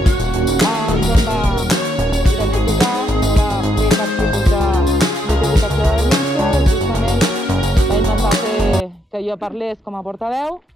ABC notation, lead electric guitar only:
X:1
M:4/4
L:1/8
Q:1/4=109
K:Ebdor
V:1 name="Lead electric guitar"
G2 A B3 d2 | G A3 A2 c2 | F2 A B3 d2 | G B2 B G2 d2 |]